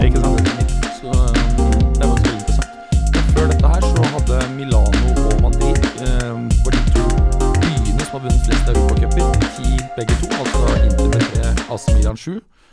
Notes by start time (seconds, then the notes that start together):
Already playing: C4 D#4 F4 G4 F5
0.01 F1, kick
0.16 closed hi-hat
0.24 C4 D#4 F4 G4, open hi-hat
0.38 F2, finger snap, closed hi-hat
0.46 snare
0.60 kick, closed hi-hat
0.68 F1, open hi-hat
0.83 finger snap, snare, closed hi-hat
1.13 F1, kick, open hi-hat
1.28 closed hi-hat
1.36 snare
1.50 closed hi-hat
1.58 C2 A#3 C4 G4, open hi-hat
1.72 finger snap, closed hi-hat
1.80 G#1, kick
1.95 closed hi-hat
2.03 A#3 C4 G4, open hi-hat
2.17 G#2, finger snap, kick, closed hi-hat
2.25 snare
2.40 closed hi-hat
2.48 G#1, open hi-hat
2.62 finger snap, closed hi-hat
2.92 G#1, kick, open hi-hat
3.07 closed hi-hat
3.15 snare
3.29 kick, closed hi-hat
3.37 D#2 A#3 C4 G4, snare, open hi-hat
3.51 finger snap, closed hi-hat
3.59 A#1 F5, kick
3.74 closed hi-hat
3.82 C#4 G#4 C5, open hi-hat
3.96 A#2, finger snap, closed hi-hat
4.04 snare
4.19 kick, closed hi-hat
4.27 A#1, open hi-hat
4.41 finger snap, snare, closed hi-hat
4.71 A#1, kick, open hi-hat
4.86 closed hi-hat
4.94 snare
5.08 closed hi-hat
5.16 D#1 C#4 F4 G#4, open hi-hat
5.31 finger snap, closed hi-hat
5.39 D#1, kick
5.53 closed hi-hat
5.61 C#4 F4 G#4, open hi-hat
5.75 D#2, finger snap, kick, closed hi-hat
5.84 snare
5.98 closed hi-hat
6.06 D#1, open hi-hat
6.20 finger snap, closed hi-hat
6.51 D#1, kick, open hi-hat
6.65 closed hi-hat
6.73 snare
6.87 kick, closed hi-hat
6.95 F1 C4 D#4 F4 G4, snare, open hi-hat
7.10 finger snap, closed hi-hat
7.18 F1, kick
7.32 closed hi-hat
7.40 C4 D#4 F4 G4, open hi-hat
7.54 F2, finger snap, closed hi-hat
7.63 snare
7.77 kick, closed hi-hat
7.85 F1, open hi-hat
7.99 finger snap, snare, closed hi-hat
8.30 F1, kick, open hi-hat
8.44 closed hi-hat
8.52 snare
8.67 closed hi-hat
8.75 C2 A#3 C4 G4, open hi-hat
8.89 finger snap, closed hi-hat
8.97 G#1, kick
9.11 closed hi-hat
9.19 A#3 C4 G4, open hi-hat
9.34 G#2, finger snap, kick, closed hi-hat
9.42 snare
9.56 closed hi-hat
9.64 G#1, open hi-hat
9.78 finger snap, closed hi-hat
10.01 closed hi-hat
10.09 G#1, kick, snare, open hi-hat
10.23 closed hi-hat
10.31 snare
10.46 snare, closed hi-hat
10.54 G#1 C#4 G#4 C5, open hi-hat
10.68 snare, closed hi-hat
10.76 A#1 C#5 A#5, kick
10.90 closed hi-hat
10.98 C#4 G#4 C5, open hi-hat
11.13 A#2 C#5, finger snap, closed hi-hat
11.21 snare
11.35 kick, closed hi-hat
11.43 A#1, open hi-hat
11.57 finger snap, snare, closed hi-hat
11.88 A#1 C#5, kick, open hi-hat
12.02 closed hi-hat